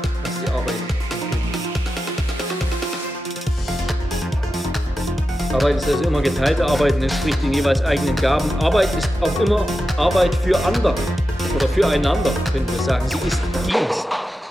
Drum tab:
CC |--------------------------------|--------------------------------|x-------------------------------|--------------------------------|
HH |x-x-o-x-x-x-o-x-x-x-o-x-x-x-o-x-|x-o-o-x-x-x-o-x-x-x-o-x-----xxxx|x-x-o-x-x-x-o-x-x-x-o-x-o-x-o-x-|x-o-o-x-x-x-o-x-x-x-o-x-x-x-o-x-|
CP |--------------------------------|--------------------------------|--------x---------------x-------|--------x---------------x-------|
SD |o---o---o---o---o---o---o---o---|o-o-o-o-o-o-o-o-o-o-o-o---------|----r---r-----r---r-----r---r---|--r---r-----r---r-----r---r-----|
BD |o-------o-------o-------o-------|o-------o-------o---------------|o-------o-------o-------o-------|o-------o-------o-------o-------|

CC |--------------------------------|--------------------------------|--------------------------------|--------------------------------|
HH |x-x-o-x-x-x-o-x-x-x-o-x-o-x-o-x-|x-o-o-x-x-x-o-x-x-x-o-x-x-x-o-x-|x-x-o-x-x-x-o-x-x-x-o-x-o-x-o-x-|x-o-o-x-x-x-o-x-x-x-o-x-x-x-o-x-|
CP |--------x---------------x-------|--------x---------------x-------|--------x---------------x-------|--------x---------------x-------|
SD |r---r-----r---r-----r---r-----r-|--r-----r---r-----r---r-----r---|----r---r-----r---r-----r---r---|--r---r-----r---r-----r---r-----|
BD |o-------o-------o-------o-------|o-------o-------o-------o-------|o-------o-------o-------o-------|o-------o-------o-------o-------|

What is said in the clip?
als die Arbeit von Königen. Arbeit ist also immer geteilte Arbeit und entspricht den jeweils eigenen Gaben. Arbeit ist auch immer Arbeit für andere oder füreinander, können wir sagen. Sie ist Dienst.